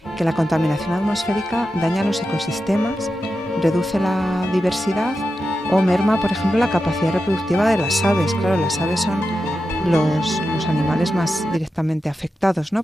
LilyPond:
<<
  \new Staff \with { instrumentName = "Violin" } { \time 4/4 \key d \minor \tempo 4 = 124 r4 c''8 d''8 f''8 g''8 a''8 g''16 f''16 | e''16 f''16 g''8 e''8 d''8 cis''8 e''16 d''16 cis''4 | r4 e''8 f''8 g''8 a''8 bes''8 a''16 g''16 | f''16 g''16 a''8 f''8 e''8 d''8 f''16 e''16 a''8 g''16 a''16 |
e'''8 d'''8 c'''8 bes''8 a''8 bes''8 c'''8 bes''8 | a''8 cis'''8 a''4. r4. | }
  \new Staff \with { instrumentName = "Violin" } { \time 4/4 \key d \minor a'8 a'8 a'8 a'8 a'8 a'8 a'8 a'8 | bes'8 bes'8 bes'8 bes'8 bes'8 bes'8 bes'8 bes'8 | a'8 a'8 a'8 a'8 a'8 a'8 a'8 a'8 | a'8 a'8 a'8 a'8 a'8 a'8 a'8 a'8 |
bes'2 a'2~ | a'1 | }
  \new Staff \with { instrumentName = "Viola" } { \time 4/4 \key d \minor f'8 f'8 f'8 f'8 f'8 f'8 f'8 f'8 | cis'8 cis'8 cis'8 cis'8 cis'8 cis'8 cis'8 cis'8 | d'8 d'8 d'8 d'8 d'8 d'8 d'8 d'8 | d'8 d'8 d'8 d'8 d'8 d'8 d'8 d'8 |
d16 g16 bes16 d'16 bes16 g16 d16 g16 d16 f16 a16 d'16 a16 f16 d16 f16 | e16 g16 a16 cis'16 a16 g16 e16 g16 a16 cis'16 a16 g16 e16 g16 a16 cis'16 | }
  \new Staff \with { instrumentName = "Cello" } { \clef bass \time 4/4 \key d \minor d,8 d,8 d,8 d,8 d,8 d,8 d,8 d,8 | a,8 a,8 a,8 a,8 a,8 a,8 a,8 a,8 | d,8 d,8 d,8 d,8 d,8 d,8 d,8 d,8 | f,8 f,8 f,8 f,8 f,8 f,8 f,8 f,8 |
g,2 f,2 | e,1 | }
>>